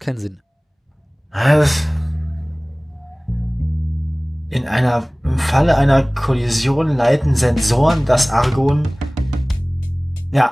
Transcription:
1.64 D#2
3.28 A#1
3.60 D#2
5.25 D#2
5.58 G#1
7.22 D#2
7.55 G#1, snare
7.89 snare
8.19 high tom
8.52 mid tom
8.69 mid tom
8.85 mid tom
9.01 floor tom
9.17 C2, floor tom
9.33 floor tom
9.50 F1, kick, closed hi-hat
9.83 closed hi-hat
10.16 closed hi-hat

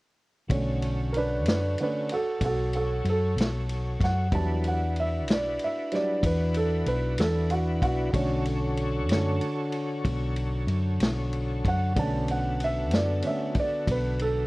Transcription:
0.48 B1 D3 A3 C#4 F#4 A4 C#5, kick, ride
0.82 ride
1.12 A#4, ride
1.17 D4 B4
1.45 F#2 D4, snare, ride
1.50 B4
1.78 D3 A3 C#4, ride
1.82 D4 B4
2.09 F#4, ride
2.14 A4
2.41 B1 F#4, kick, ride
2.46 A4
2.73 F#4 A4, ride
3.05 F#2, ride
3.10 A4
3.36 B1, ride
3.41 snare
3.69 ride
4.00 F#2, kick, ride
4.04 F#5, snare
4.32 E2 F#3 G3 D4 E4 F#4 B4 A5, kick, ride
4.64 F#5, ride
4.96 E5, ride
5.26 B1, snare, ride
5.32 D5
5.59 ride
5.64 E5
5.91 F#3 G3 D4 D5, snare, ride
6.23 E2 B4, kick, ride
6.54 A4, ride
6.86 B1 B4, ride
7.18 E2 A4, snare, ride
7.50 F#4, ride
7.82 B1 F#4, kick, ride
8.13 B1 D3 A3 C#4 F#4 A4 C#5, kick, ride
8.45 ride
8.77 ride
9.09 F#2 D3 A3 C#4, snare, ride
9.41 ride
9.72 ride
10.05 B1, kick, ride
10.36 ride
10.67 F#2, ride
11.00 B1, snare, ride
11.33 ride
11.65 F#2 F#5, kick, ride
11.95 B1 D3 A3 B3 C#4 F#4 A4, kick, ride
11.99 A5
12.28 F#5, ride
12.60 ride
12.64 E5
12.91 F#2 D5, snare, ride
13.22 D3 A3 C#4, ride
13.27 E5
13.55 kick, ride
13.59 D5
13.87 B1 B4, kick, ride
14.19 A4, ride

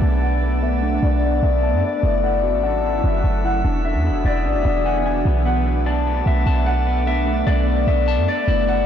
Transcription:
Already playing: A3 B3 D4 A4 D5 E5 F#5 A5
0.02 B1 A5
0.21 B3 F#5
0.42 B3
0.62 B3 E5
0.83 D4
1.02 B1 D5
1.23 B3
1.43 B1 B3 E5
1.63 A5
1.73 F#2
1.83 B3 D5
2.03 F#1 F#3 A3 C#4 E4 F#4 A4 E5
2.23 E4 F#5
2.43 F#4
2.54 G#1
2.63 F#5 A5
2.84 E4
3.04 F#1 E4 E5
3.24 F#1 A5
3.44 E4 F#5
3.64 E1 E3 B3 D4 F#4 G#4
3.85 D4 E5
3.95 E2
4.05 E4
4.10 E1
4.25 E1 D5 E5
4.45 G#1 D4
4.55 E1
4.65 E1 D4 E5
4.85 F#5 G#5
5.05 D4 G#5
5.25 B1 A3 B3 A4 D5
5.45 B3 F#5
5.66 D4
5.86 D5 A5
6.07 B3
6.26 B1 B3 E5
6.46 B1 A5
6.66 B3 F#5
6.86 B3
7.07 B3 E5
7.27 D4
7.46 B1 D5
7.68 B3
7.87 B1 B3 E5
8.08 A5
8.18 F#2
8.28 B3 D5
8.47 F#1 F#3 A3 C#4 E4 F#4 A4 E5
8.68 E4 F#5

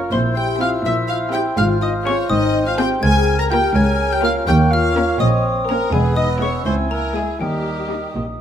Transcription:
Already playing: A#4 C#6
0.11 A#1 A#2 C4 E4 C5 C6 E6
0.36 G4 G5 G6
0.60 C4 E4 F4 G4 F5 F6
0.84 A#1 A#2 E4 E5 E6
1.09 F4 F5 F6
1.32 C4 E4 G4 G5 G6
1.56 G#1 G#2 F4 F5 F6
1.81 D#4 D#5 D#6
2.05 C4 C#4 F4 G#4 C#5 C#6
2.30 G#1 G#2 C4 D#4 D#5 D#6
2.66 F4 F5 F6
2.78 C4 F4 G4 G#4 G5 G6
3.02 C#2 G#4 A#4 G#5 F6 G#6
3.39 A#4 A#5 A#6
3.50 A#3 F4 G4 A#4 G5 G6
3.75 C#2 C#4 G#4 G#5 G#6
4.11 G4 G5 G6
4.23 A#3 F4 A#4 F5 F6
4.47 D#2 A#3 G4 C#5 G5 G6
4.71 F4 F5 F6
4.95 A#3 C#4 A#4
5.19 A#1 A#2 C4 D#4 D#5 D#6
5.68 A#3 C#4 A#4 A#5
5.92 E1 E2 G#3 B3 G#4 B4 G#5 E6
6.16 D#4 D#5 D#6
6.41 G#3 B3 C#4 E4 C#5 C#6
6.65 C#2 C4 E4 C5 G#5 C6
6.90 A#3 A#4 A#5
7.15 G#3 A#3 E4 G#4 G#5
7.40 D#2 G3 D#4 G4 A#4 G5 D#6
7.90 G3 A#3 D#4
8.15 A#1 A#2 D#5

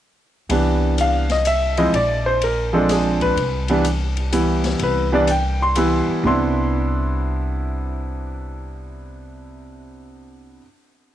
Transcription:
0.49 C2 E3 G3 B3 D4, ride
0.98 F5, hi-hat pedal, ride
1.30 D#5, snare, ride
1.45 E5, hi-hat pedal, ride
1.77 F3 G#3 C4 E4 D#5, ride
1.93 A#1 D5, ride
2.26 C5
2.42 A#4, ride
2.73 F3 G#3 C4 D4 A4
2.89 G#4, snare, hi-hat pedal, ride
3.21 B4, kick, ride
3.36 C2, ride
3.68 E3 G3 B3 D4, ride
3.85 hi-hat pedal, ride
4.17 ride
4.32 E3 G3 B3 E4, hi-hat pedal, ride
4.64 snare, ride
4.79 C2, ride
4.83 B4
5.12 E3 G3 B3 D4 D5
5.27 G5, hi-hat pedal, ride
5.62 C6
5.76 E3 G3 B3 E4, hi-hat pedal, ride
6.07 muted upright bass stroke
6.23 C2 C3 B3 D4 E4 C6

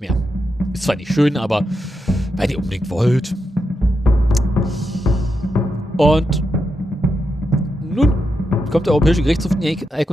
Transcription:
0.10 taiko, taiko high
0.22 taiko high
0.35 taiko high
0.48 taiko high
0.60 taiko high
0.73 taiko high
0.86 taiko high
0.98 taiko high
1.10 taiko high
1.23 taiko high
1.36 taiko high
1.48 taiko high
1.60 taiko high
1.71 taiko high
1.84 taiko high
1.97 taiko high
2.08 taiko, taiko high
2.22 taiko high
2.34 taiko high
2.45 taiko high
2.58 taiko high
2.70 taiko high
2.82 taiko high
2.94 taiko high
3.07 taiko high
3.19 taiko high
3.31 taiko high
3.44 taiko high
3.57 taiko high
3.70 taiko high
3.82 taiko, taiko high
3.95 taiko high
4.06 taiko, taiko low-mid, taiko high
4.31 taiko low-mid
4.45 taiko high
4.56 taiko low-mid, taiko high
4.82 taiko high
4.95 taiko high
5.06 taiko, taiko low-mid, taiko high
5.43 taiko high
5.55 taiko low-mid, taiko high
5.94 taiko high
6.05 taiko, taiko mid, taiko high
6.29 taiko mid
6.43 taiko high
6.54 taiko mid, taiko high
6.80 taiko high
6.92 taiko high
7.03 taiko, taiko mid, taiko high
7.42 taiko high
7.52 taiko mid, taiko high
7.91 taiko high
8.02 taiko, taiko low-mid, taiko high
8.40 taiko high
8.51 taiko low-mid, taiko high
8.77 taiko high
8.89 taiko low-mid, taiko high
9.02 taiko, taiko low-mid, taiko high
9.39 taiko high
9.51 taiko high

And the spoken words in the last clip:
mehr. Ist zwar nicht schön, aber weil ihr unbedingt wollt. Und nun kommt der Europäische Gerichtshof in die Ecke